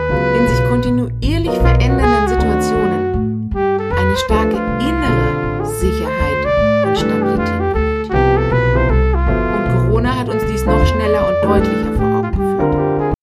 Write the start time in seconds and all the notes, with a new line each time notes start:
Already playing: B4
0.09 C#2 C#3 F#3 B3 F4 B4
0.47 B1
0.85 A#1
1.23 G#1
1.45 F#3 B3 F4 A#4 D#5, muted upright bass stroke
1.60 B1
1.64 F4
1.88 F#4
1.99 C#2 G#4
2.27 F#4
2.37 D2 D#3 A3 C4 D4 F#4
2.75 F#2
3.13 A2
3.51 G2 G4
3.78 A4
3.90 F2 B4
4.16 C5, muted upright bass stroke
4.29 D2 F3 A3 D4 G4 A4 B4
4.53 F4, muted upright bass stroke
4.67 C2
5.05 B1 D3 G3 C4 F4 A4
5.30 muted upright bass stroke
5.43 A1
5.60 G#4
5.69 A4
5.81 D2
6.07 C5
6.20 F2
6.32 D2
6.45 C2 D5
6.57 A2
6.84 G4
6.97 G2 E3 A3 D4 G4 A4 B4
7.23 G4
7.35 F2 F4
7.60 G4
7.74 D2 A4
8.10 C2 C3 F3 F#4 G4
8.14 B3 E4 G4
8.37 A4
8.50 B1 B4
8.74 C3 F3 B3 E4 G4 C5
8.89 C2 A4
9.15 F4
9.26 G1 B2 F3 A4 C5 E5
9.52 muted upright bass stroke
9.66 B1
10.04 A1
10.28 A4
10.42 C2
10.67 D3 G3 C4 F4 A4 C5
10.81 E2
11.06 D5
11.21 F2
11.42 E3 A3 D4 G4 B4
11.57 G2 A4
11.82 A4, muted upright bass stroke
11.95 A2 G4
12.23 F4
12.33 G2
12.38 G4
12.59 D3 G3 C4 F4 A#4, muted upright bass stroke
12.71 F2
12.77 G4
12.96 G#4, muted upright bass stroke